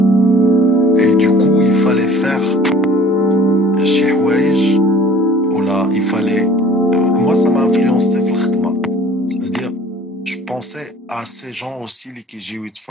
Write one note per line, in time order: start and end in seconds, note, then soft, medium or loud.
0.00 1.98 G3 medium
0.00 1.98 A#3 medium
0.00 1.98 C4 medium
0.00 5.85 A4 medium
0.08 2.00 E4 medium
2.02 5.85 G3 medium
2.02 5.85 C4 medium
2.02 5.85 D4 medium
2.02 3.93 F4 medium
3.95 5.87 E4 medium
5.89 10.36 G3 medium
5.89 10.36 A#3 medium
5.89 10.36 C4 medium
5.89 10.36 F4 medium
5.89 10.36 A4 medium